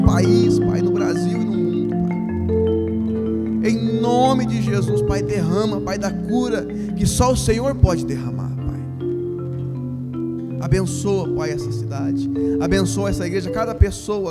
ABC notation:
X:1
M:6/8
L:1/16
Q:3/8=53
K:Ddor
V:1 name="Marimba"
z F2 z8 z | z A2 z8 z | z _A2 z8 z | z4 E2 z4 F2 |
z4 E2 z4 F2 | z4 A2 z4 B2 |]
V:2 name="Marimba"
A,,2 D F, F D F, A, F D F, A, | F,,2 E A, A E A, C, A E A, C, | _B,,2 D _A, _A D A, F, A D A, F, | C,2 B,2 B,2 C,2 D2 D2 |
C,2 B,2 B,2 C,2 D2 D2 | A,,2 ^C2 C2 A,,2 D2 D2 |]